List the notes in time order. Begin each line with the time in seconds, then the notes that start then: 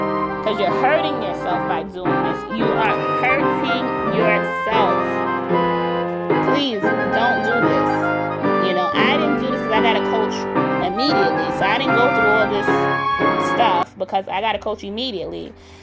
Already playing: C2 C3 D#3 G3 C4 D#4 G4 C6
0.29 G4
0.42 C6
0.55 F4
0.66 G1 G2 D#3 G3 C4 D#4 G4
0.71 G4
0.97 D4 G5
1.39 C4
1.50 C2 C3 D#3 G3 C4 D#4 G4
2.05 C2 C3 D#3 C4 D4 D#4 G4 C5
2.10 G4
2.23 G#4
2.50 C5
2.58 G1 G2 D3 D#3 C4 G4 C5
2.62 D#5
2.75 F5
2.89 D#5
3.29 D5
3.37 C2 C3 D#3 C4 D4 G4 C5
3.42 C5
3.67 F5
3.81 D#5
4.00 D2
4.06 D#2 D5
4.13 E2
4.19 F2 F3 G#3 C4 F4 G#4 C5
4.71 C2 C3 F3 G#3 C4 F4 G#4 B4
4.75 G#4
4.87 D5
4.99 D#5
5.26 C5
5.49 F2 F3 G#3 C4 F4 G#4
5.53 B4
6.29 G#1 G#2 D#3 G#3 C4 D#4 G#4 B4
6.47 C5
6.73 D#5
6.82 D#1 D#2 D#3 G#3 C4 D#4 G#4
6.86 G#4 G5
6.99 G#5
7.13 G5
7.51 F5
7.60 G#1 G#2 D#3 G#3 C4 D#4 G#4 D#5
7.64 G#4
7.89 G5
8.02 F5
8.30 D#5
8.42 G1 G2 D3 G3 B3 D4 G4 D5
8.93 D2 D3 G3 B3 D4 G4 C5
8.98 G4
9.10 D#5
9.22 F5
9.50 D5
9.74 G1 G2 D3 G3 B3 D4 G4 B4
10.55 C2 C3 D#3 C4 D4 D#4 G4 C5 D5 G5
10.69 C5
10.97 D#5
11.07 G1 G2 D#3 C4 D4 C5 F5
11.11 G4
11.21 G5
11.36 G#5
11.61 G5 D6
11.85 C2 C3 D#3 C4 D4 G4 C5 F5
12.41 G5
12.55 G#5
12.60 D#6
12.67 C#2 C#3 F3 G#3 C#4 F4 G#4 C#6
13.18 G#1 G#2 F3 G#3 C#4 F4 G#4
13.23 G#4
13.74 C#6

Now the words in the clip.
Because you're hurting yourself by doing this. You are hurting yourself. Please don't do this. You know, I didn't do this because I got a coach immediately. So I didn't go through all this stuff because I got a coach immediately